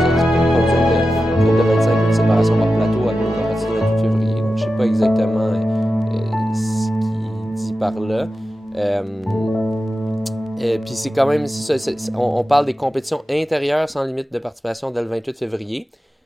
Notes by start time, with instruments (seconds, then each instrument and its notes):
Already playing: double bass section E1, grand piano E2 B3 B4 D5 E5, cello section E2, viola section E3 G#3, french horn section E3 E4, violin section E4 G#4 F#5, clarinet F#4, flute section D5, oboe F#5
0.15 viola section G#3 B3, clarinet G#4, violin section G#4 B4 G#5, grand piano E5, flute section E5, oboe G#5
0.36 viola section E3 G#3, grand piano B3, violin section E4 G#4
0.57 viola section G#3 B3, grand piano A3, violin section G#4 B4, clarinet C#5
0.77 viola section E3 G#3, grand piano B3, violin section E4 G#4
0.96 viola section G#3 B3, violin section G#4 B4, clarinet B4, grand piano E5
1.16 viola section E3 G#3, violin section E4 G#4, grand piano B4
1.36 double bass section A1, cello section A2, grand piano A2, viola section A3 C#4, violin section C#4 A4 C#5, clarinet A4, flute section A4, oboe C#5
1.57 viola section E3 A3, grand piano A3, violin section E4 C#5
1.76 viola section A3 C#4, violin section C#4 A4, grand piano E5
1.96 viola section E3 A3, violin section E4 C#5, grand piano D5
2.16 viola section A3 C#4, violin section C#4 A4, grand piano E5
2.37 viola section E3 A3, violin section E4 C#5, grand piano A4
2.58 viola section A3 C#4, violin section C#4 A4, grand piano E5
2.79 viola section E3 A3, grand piano A3, violin section E4 C#5
2.99 grand piano G#3, viola section A3 C#4, violin section C#4 A4
3.20 viola section E3 A3, grand piano A3, violin section E4 C#5
3.40 viola section A3 C#4, violin section C#4 A4, grand piano E5
3.61 viola section E3 A3, violin section E4 C#5, grand piano A4
3.81 cello section A2, grand piano A2 C#5
4.61 grand piano D5
5.02 grand piano A3 E5
6.33 grand piano A5
9.25 cello section A2, grand piano A2 A5
9.34 grand piano A3
9.40 grand piano E4
9.48 grand piano C#5
9.55 grand piano E5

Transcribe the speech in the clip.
Ça dit pas, besoin de groupe de 25 ou de séparation par plateau à, partir du 28 février. Donc, je sais pas exactement euh, ce qu'il dit par là. puis c'est quand même, ça, on, parle des compétitions intérieures sans limite de participation dès le 28 février.